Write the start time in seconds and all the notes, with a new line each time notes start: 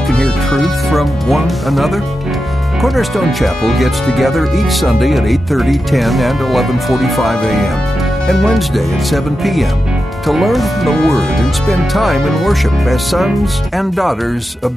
0.07 F#1 C#4 F#4 A4
0.34 F#3 A3 C#4 F#4
0.55 C#2 F#4
0.82 F#3 A3 C#4 F#4
1.02 C#2 F3 G#3 C#4
1.30 F3 G#3 C#4 F4
1.51 B1
1.77 C#2 F3 G#3 C#4 F4
1.98 F#1 F#3 A3 C#4
2.24 F#3 A3 C#4 F4 F#4
2.46 C#2
2.72 F#3 A3 C#4 F#4
2.93 B1 B3 D4 F#4
3.20 F#3 B3 D4 F#4 G#4
3.41 D2
3.67 C#2 F#3 B3 D4 F#4
3.89 F#1 C#4 F#4 A4
4.15 F#3 A3 C#4 F#4
4.36 C#2 C#4 G#4
4.62 F#3 A3 C#4 F#4
4.84 C#2
5.10 F3 G#3 C#4 F4
5.31 F2, muted clean electric guitar stroke
5.58 C#2 F3 G#3 C#4 F4
5.79 F#1 F#3 A3 C#4
6.05 F#3 A3 C#4 F4 F#4
6.27 G#1
6.53 A1 F#3 A3 C#4 F#4
6.75 B1 B3 D4 F#4
7.01 F#3 B3 D4 F#4 G#4
7.23 F#2
7.49 C#2 F#3 B3 D4 F#4
7.70 F#1 C#4 F#4 A4
7.96 F#3 A3 C#4 F#4
8.17 C#2 F#4
8.43 F#3 A3 C#4 F#4
8.65 C#2 F3 G#3 C#4
8.91 F3 G#3 C#4 F4
9.13 B1
9.38 C#2 F3 G#3 C#4 F4
9.60 F#1 F#3 A3 C#4
9.86 F#3 A3 C#4 F4 F#4
10.08 G#1
10.33 A1 F#3 A3 C#4 F#4
10.55 B1 B3 D4 F#4
10.81 F#3 B3 D4 F#4 G#4
11.03 C#2
11.28 C#2 F#3 B3 D4 F#4
11.50 F#1 C#4 F#4 A4
11.76 F#3 A3 C#4 F#4
11.98 G#1 F4
12.24 A1 F#3 A3 C#4 F#4
12.45 C#2 G#3 C#4 F4, muted clean electric guitar stroke
12.71 F3 G#3 C#4 F4
12.93 B1
13.18 C#2 F3 G#3 C#4 F4
13.41 F#1 F#3 A3 C#4
13.65 F#3 A3 C#4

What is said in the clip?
can hear truth from one another? Cornerstone Chapel gets together each Sunday at 8:30, 10, and 11:45 a.m. and Wednesday at 7 p.m. to learn from the word and spend time in worship as sons and daughters of